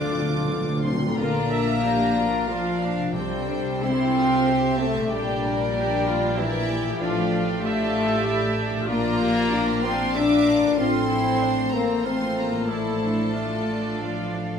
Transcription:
0.00 0.96 D2 medium
0.00 0.66 D3 medium
0.00 1.19 D3 medium
0.00 0.84 G3 medium
0.00 1.20 A3 soft
0.00 0.92 C4 medium
0.00 1.20 C4 soft
0.00 0.79 D4 medium
0.00 1.08 D4 soft
0.00 0.83 F4 medium
0.00 0.92 F4 medium
0.00 1.01 F4 soft
0.00 1.20 G4 medium
0.00 0.84 A4 soft
0.00 0.67 C5 medium
0.00 0.83 D5 medium
0.00 2.33 D5 medium
0.00 0.32 A5 medium
0.00 0.83 D6 medium
0.06 0.13 D3 medium
0.14 0.21 D3 medium
0.14 0.49 F5 soft
0.22 0.28 D3 medium
0.29 0.35 D3 medium
0.29 1.20 A5 medium
0.37 0.44 D3 medium
0.45 0.51 D3 medium
0.51 0.59 D3 medium
0.51 3.17 F5 medium
0.60 0.67 D3 medium
0.68 0.75 D3 medium
0.68 1.20 C5 medium
0.77 0.82 D3 loud
0.83 0.91 D3 loud
0.83 1.14 C4 medium
0.83 1.20 A4 medium
0.83 1.15 C6 medium
0.92 0.98 D3 loud
0.99 3.08 A#2 medium
0.99 1.06 D3 loud
0.99 3.17 F4 soft
1.05 1.15 D3 loud
1.05 3.11 A#3 soft
1.09 3.05 D4 soft
1.14 3.10 A#1 medium
1.14 3.10 A#2 medium
1.14 2.49 A#3 loud
1.14 1.80 D4 medium
1.14 1.48 F4 medium
1.14 3.15 A#4 medium
1.14 2.49 A#5 medium
1.18 3.11 A#4 medium
1.18 1.80 D5 medium
1.52 1.84 E5 medium
1.84 2.48 D4 medium
1.84 2.17 G4 medium
1.84 3.11 D5 medium
2.16 2.48 F4 medium
2.48 3.13 F3 medium
2.48 2.79 D4 medium
2.48 2.81 F4 medium
2.48 3.15 F5 medium
2.81 3.14 D4 medium
2.97 5.05 C3 medium
3.01 4.97 G3 medium
3.06 5.01 D4 soft
3.10 5.07 C2 medium
3.10 4.11 C3 medium
3.10 5.05 D5 medium
3.14 5.07 C3 medium
3.14 3.81 G3 medium
3.14 3.47 C4 medium
3.14 3.81 A4 medium
3.14 4.45 C5 medium
3.14 3.82 G5 medium
3.48 3.82 D4 medium
3.83 4.79 C4 loud
3.83 4.16 E4 medium
3.83 5.08 G4 medium
3.83 4.46 A4 medium
3.83 4.80 C6 medium
4.16 4.48 F4 medium
4.48 4.79 G4 medium
4.48 5.11 E5 medium
4.79 5.11 A3 medium
4.79 5.11 C4 medium
4.79 5.11 A5 medium
4.93 6.95 A#2 medium
4.98 6.97 G3 medium
5.02 6.90 D4 medium
5.06 5.73 D4 medium
5.06 5.41 G4 medium
5.06 6.95 D5 medium
5.06 6.38 D5 medium
5.06 6.35 G5 medium
5.11 7.01 A#1 medium
5.11 7.01 A#2 medium
5.11 6.39 G3 loud
5.43 6.38 A#4 medium
5.75 6.37 D4 medium
5.75 6.06 G4 medium
6.07 6.39 F4 medium
6.38 7.01 E3 loud
6.38 7.01 E4 medium
6.38 7.01 G4 medium
6.38 6.69 A#4 medium
6.38 7.00 D5 medium
6.38 7.01 E5 medium
6.69 7.64 G4 medium
6.83 8.83 A2 medium
6.87 8.75 F3 medium
6.92 10.77 D4 medium
6.96 7.46 F3 medium
6.96 8.84 D5 medium
7.00 8.85 A1 medium
7.00 8.86 A2 medium
7.00 7.64 D4 medium
7.00 7.31 F4 medium
7.00 7.63 D5 medium
7.00 7.63 F5 medium
7.32 7.63 F4 medium
7.63 8.56 A3 loud
7.63 8.27 F4 medium
7.63 8.87 G4 medium
7.63 8.87 D5 medium
7.63 8.89 E5 medium
7.63 8.58 A5 medium
8.26 8.58 E4 medium
8.57 8.88 D4 medium
8.72 10.72 A#2 medium
8.76 10.64 F3 medium
8.80 10.68 F4 medium
8.85 10.75 A#1 medium
8.85 9.20 D4 medium
8.85 9.50 F4 medium
8.85 10.79 D5 medium
8.85 10.13 D5 medium
8.85 9.80 A#5 medium
8.89 10.75 A#2 medium
8.89 9.80 A#3 loud
8.89 9.51 F4 medium
9.20 9.52 G4 medium
9.51 9.84 D4 medium
9.51 10.15 F4 medium
9.51 10.16 G4 medium
9.83 10.15 C4 loud
9.83 10.46 D4 medium
9.83 10.16 C6 medium
10.15 10.79 D4 loud
10.15 10.79 F4 medium
10.15 10.79 A#4 medium
10.15 10.47 E5 medium
10.15 10.78 D6 loud
10.47 10.79 D4 medium
10.61 12.51 A2 medium
10.65 12.55 F3 medium
10.70 12.59 F4 medium
10.74 14.59 A1 medium
10.74 14.59 A2 medium
10.74 11.73 C4 loud
10.74 11.09 F4 medium
10.74 12.70 C5 medium
10.79 11.41 A4 medium
10.79 12.05 C5 medium
10.79 11.72 C6 medium
11.09 11.41 E4 medium
11.41 11.73 D4 medium
11.41 14.59 A4 medium
11.73 12.06 A#3 loud
11.73 12.03 C4 medium
11.73 12.05 A#5 medium
12.04 12.69 C4 medium
12.04 12.37 C4 loud
12.04 12.69 F4 medium
12.04 12.69 C5 medium
12.04 12.38 C6 medium
12.38 12.70 A#3 medium
12.38 12.70 A#5 medium
12.52 14.59 A2 medium
12.56 14.59 F3 soft
12.61 14.59 F4 soft
12.65 14.59 D5 soft
12.69 14.02 A3 medium
12.69 13.33 E4 medium
12.69 13.34 C5 medium
12.69 13.99 A5 medium
13.01 13.32 D4 medium
13.33 13.66 D4 medium
13.33 14.00 F4 medium
13.33 14.59 D5 medium
13.67 14.33 D4 medium
14.01 14.59 F3 medium
14.01 14.35 F4 medium
14.01 14.59 F5 medium
14.34 14.59 D4 medium
14.52 14.59 A#2 soft

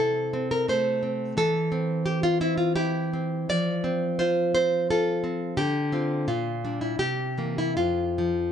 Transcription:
0.00 1.33 C3 medium
0.00 0.32 C4 medium
0.00 1.03 E4 medium
0.00 0.48 A4 loud
0.33 1.02 C4 medium
0.51 0.68 A#4 medium
0.68 1.38 A3 medium
0.68 1.02 C5 loud
1.03 1.37 C4 medium
1.37 3.45 E3 medium
1.37 2.02 A4 loud
1.72 2.40 C4 medium
2.06 2.22 G4 loud
2.23 2.40 F4 medium
2.41 3.12 C4 medium
2.41 2.57 E4 loud
2.58 2.75 F4 medium
2.76 3.49 E4 medium
2.76 3.46 G4 loud
3.13 3.50 C4 medium
3.49 5.54 F3 medium
3.49 4.17 D5 loud
3.84 4.54 C4 medium
4.19 4.89 F4 medium
4.19 4.53 C5 medium
4.55 5.22 C4 medium
4.55 4.88 C5 loud
4.90 5.58 F4 medium
4.90 5.55 A4 loud
5.24 5.58 C4 medium
5.57 6.26 D3 medium
5.57 6.25 G4 loud
5.92 6.25 C4 medium
5.92 6.25 F4 medium
6.28 6.98 A#2 medium
6.28 6.80 F4 medium
6.65 6.97 G3 soft
6.65 6.97 D4 medium
6.81 6.99 E4 medium
6.99 7.75 C3 medium
6.99 7.55 G4 medium
7.38 7.74 E3 soft
7.38 7.74 A#3 soft
7.58 7.76 E4 medium
7.77 8.51 F2 medium
7.77 8.51 F4 medium
8.18 8.51 F3 medium

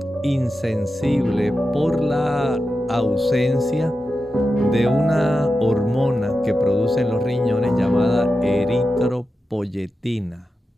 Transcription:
0.00 0.96 F#2 soft
0.00 1.02 C#4 soft
0.00 1.02 E4 soft
0.00 0.72 B4 soft
0.00 0.42 C#5 soft
0.14 0.42 D5 soft
0.42 0.88 C#5 soft
0.72 1.00 B4 soft
1.01 4.31 B1 soft
1.01 1.47 B4 soft
1.28 1.74 B3 soft
1.28 1.74 G#4 soft
1.57 2.02 D5 soft
1.85 2.30 B3 soft
1.85 2.30 G#4 soft
2.14 2.58 B4 soft
2.41 2.85 B3 soft
2.41 2.68 A4 soft
2.67 3.13 B4 soft
2.96 3.41 B3 soft
2.96 3.25 C#5 soft
3.24 3.69 B4 soft
3.53 3.96 B3 soft
3.53 3.96 G#4 soft
3.80 4.23 B4 soft
4.07 4.34 B3 soft
4.07 4.34 G#4 soft
4.33 7.59 C#2 soft
4.33 4.77 B4 soft
4.60 5.04 B3 soft
4.60 5.04 G#4 soft
4.86 5.31 E5 medium
5.16 5.60 B3 soft
5.16 5.60 G#4 soft
5.43 5.88 B4 soft
5.69 6.15 B3 soft
5.69 5.99 G#4 soft
5.99 6.44 B4 soft
6.28 6.72 B3 soft
6.28 6.55 C#5 soft
6.56 6.99 B4 soft
6.84 7.26 B3 soft
6.84 7.26 G#4 soft
7.10 7.52 B4 soft
7.37 7.63 B3 soft
7.37 7.64 G#4 soft
7.63 9.11 B1 soft
7.63 8.06 B4 soft
7.91 8.32 B3 soft
7.91 8.33 G#4 soft
8.17 8.58 D5 medium
8.43 8.85 B3 soft
8.43 8.85 G#4 soft
8.70 9.11 B4 soft
8.96 9.11 B3 soft
8.96 9.11 A4 soft

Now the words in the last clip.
insensible por la ausencia de una hormona que producen los riñones llamada eritropoyetina,